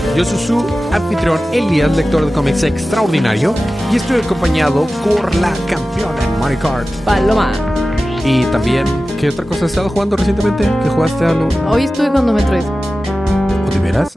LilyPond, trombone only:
\new Staff \with { instrumentName = "Trombone" } { \time 4/4 \key bes \dorian \tempo 4 = 136 bes4 d'4 f'8 e'4 d'8 | cis'8 b2 r4 a8 | aes4 bes4 c'4 bes4 | g8 bes2. r8 |
c'4 ees'4 f'8 ees'4 f'8~ | f'8 r2. ees'8 | c'4 des'4 ees'4 des'4 | c'8 aes4 g2 d'8 | }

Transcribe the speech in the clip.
Yo soy su anfitrión Elías, lector de cómics extraordinario, y estoy acompañado por la campeona en Mario Kart. Paloma. Y también, ¿qué otra cosa has estado jugando recientemente? ¿Que jugaste algo? Hoy estuve jugando Metroid. ¿O de veras?